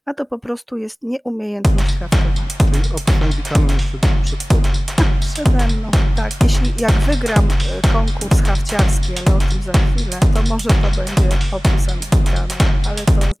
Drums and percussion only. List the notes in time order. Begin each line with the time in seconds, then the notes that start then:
1.65 kick, closed hi-hat, tambourine
1.78 snare, closed hi-hat
1.88 tambourine
2.12 kick, snare, closed hi-hat, tambourine
2.36 tambourine
2.50 closed hi-hat
2.60 kick, closed hi-hat, tambourine
2.74 snare, closed hi-hat
2.84 tambourine
2.97 closed hi-hat
3.07 kick, snare, closed hi-hat, tambourine
3.21 snare
3.31 tambourine
3.45 snare, closed hi-hat
3.55 kick, closed hi-hat, tambourine
3.69 snare, closed hi-hat
3.79 open hi-hat
4.03 kick, snare, closed hi-hat, tambourine
4.27 tambourine
4.40 closed hi-hat
4.50 kick, closed hi-hat, tambourine
4.64 snare, closed hi-hat
4.74 tambourine
4.88 snare, closed hi-hat
4.98 kick, snare, closed hi-hat, tambourine
5.22 tambourine
5.35 closed hi-hat
5.46 kick, closed hi-hat, tambourine
5.59 snare, closed hi-hat
5.69 tambourine
5.93 kick, snare, closed hi-hat, tambourine
6.17 tambourine
6.31 closed hi-hat
6.41 kick, closed hi-hat, tambourine
6.55 snare, closed hi-hat
6.65 tambourine
6.78 closed hi-hat
6.88 kick, snare, closed hi-hat, tambourine
7.02 snare
7.12 tambourine
7.26 snare, closed hi-hat
7.36 kick, closed hi-hat, tambourine
7.50 snare, closed hi-hat
7.60 open hi-hat
7.84 kick, snare, closed hi-hat, tambourine
8.07 tambourine
8.21 closed hi-hat
8.31 kick, closed hi-hat, tambourine
8.45 snare, closed hi-hat
8.55 tambourine
8.69 snare, closed hi-hat
8.79 kick, snare, closed hi-hat, tambourine
8.93 closed hi-hat
9.03 tambourine
9.16 closed hi-hat
9.26 kick, closed hi-hat, tambourine
9.40 snare, closed hi-hat
9.50 tambourine
9.74 kick, snare, closed hi-hat, tambourine
9.98 tambourine
10.12 closed hi-hat
10.22 kick, closed hi-hat, tambourine
10.36 snare, closed hi-hat
10.46 tambourine
10.59 closed hi-hat
10.69 kick, snare, closed hi-hat, tambourine
10.83 snare
10.93 tambourine
11.07 snare, closed hi-hat
11.17 kick, closed hi-hat, tambourine
11.31 snare, closed hi-hat
11.41 open hi-hat
11.65 kick, snare, closed hi-hat, tambourine
11.89 tambourine
12.02 closed hi-hat
12.12 kick, closed hi-hat, tambourine
12.26 snare, closed hi-hat
12.36 tambourine
12.50 snare, closed hi-hat
12.60 kick, snare, closed hi-hat, tambourine
12.84 tambourine
12.97 closed hi-hat
13.07 kick, closed hi-hat, tambourine
13.21 snare, closed hi-hat